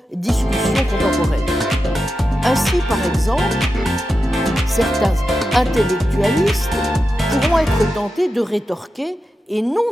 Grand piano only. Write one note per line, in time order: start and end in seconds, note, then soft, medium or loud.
0.28 0.62 C4 medium
0.28 0.62 E4 medium
0.28 0.62 G4 medium
0.28 0.62 A4 medium
0.65 0.97 C4 medium
0.65 0.97 E4 medium
0.65 0.97 G4 medium
0.65 0.98 A4 medium
1.00 1.45 D4 medium
1.00 1.45 F4 medium
1.00 1.45 C5 loud
1.00 1.45 E5 medium
1.47 1.81 D4 medium
1.47 1.81 F4 medium
1.47 1.81 C5 medium
1.47 1.81 E5 medium
1.84 1.91 D4 loud
1.84 1.91 E4 medium
1.84 1.91 F4 medium
1.84 1.91 C5 loud
2.18 2.52 A#3 medium
2.18 2.53 F4 medium
2.18 2.53 G4 medium
2.18 2.53 A5 medium
2.55 2.88 A#3 medium
2.55 2.88 F4 medium
2.55 2.88 G4 medium
2.55 2.88 A5 medium
2.90 3.35 A#3 medium
2.90 3.35 F4 medium
2.90 3.35 G4 medium
2.90 3.36 A5 loud
3.38 3.71 A#3 medium
3.38 3.72 F4 medium
3.38 3.72 G4 medium
3.38 3.72 A5 medium
3.74 3.81 A#3 loud
3.74 3.81 F4 medium
3.74 3.81 G4 medium
3.74 3.81 A4 loud
4.09 4.43 C4 medium
4.09 4.43 E4 medium
4.09 4.43 G4 medium
4.09 4.43 A4 medium
4.46 4.78 C4 medium
4.46 4.78 E4 medium
4.46 4.78 G4 medium
4.46 4.79 A4 medium
4.80 5.26 D4 medium
4.80 5.26 F4 medium
4.80 5.26 C5 loud
4.80 5.26 E5 medium
5.28 5.62 D4 medium
5.28 5.62 F4 medium
5.28 5.62 C5 loud
5.28 5.62 E5 medium
5.65 5.72 D4 loud
5.65 5.72 E4 medium
5.65 5.72 F4 medium
5.65 5.72 C5 loud
6.00 6.33 A#3 medium
6.00 6.34 F4 medium
6.00 6.34 G4 medium
6.00 6.34 A5 medium
6.36 6.69 A#3 medium
6.36 6.69 F4 medium
6.36 6.69 G4 medium
6.36 6.69 A5 medium
6.71 7.16 A#3 medium
6.71 7.16 F4 medium
6.71 7.17 G4 medium
6.71 7.17 A5 loud
7.42 7.55 A#3 medium
7.42 7.55 F4 medium
7.42 7.55 G4 medium
7.42 7.55 A4 loud
7.66 7.84 A#3 medium
7.66 7.85 F4 medium
7.66 7.85 G4 medium
7.66 7.85 A4 medium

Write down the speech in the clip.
discussions contemporaines. Ainsi, par exemple, certains intellectualistes pourront être tentés de rétorquer, et non